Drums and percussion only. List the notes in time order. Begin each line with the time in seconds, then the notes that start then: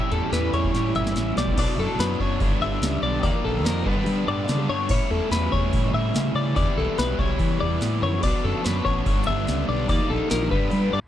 0.12 closed hi-hat
0.33 snare, closed hi-hat
0.54 closed hi-hat
0.64 kick
0.75 snare, closed hi-hat
0.95 closed hi-hat, mid tom
1.07 snare
1.16 snare, closed hi-hat
1.37 snare, closed hi-hat
1.47 kick
1.58 kick, open hi-hat, crash
1.99 snare, open hi-hat
2.20 kick
2.40 kick, open hi-hat
2.82 snare, open hi-hat
3.23 kick, open hi-hat
3.65 snare, open hi-hat
3.86 kick
4.06 open hi-hat
4.48 snare, open hi-hat
4.89 kick, crash
5.31 snare, open hi-hat
5.52 kick
5.73 kick, open hi-hat
6.15 snare, open hi-hat
6.56 kick, open hi-hat
6.98 snare, open hi-hat
7.19 kick
7.39 kick, open hi-hat
7.81 snare, open hi-hat
8.23 kick, crash
8.65 snare, open hi-hat
8.85 kick
9.06 kick, open hi-hat
9.47 snare, open hi-hat
9.89 kick, open hi-hat
10.30 snare, open hi-hat
10.51 kick
10.71 open hi-hat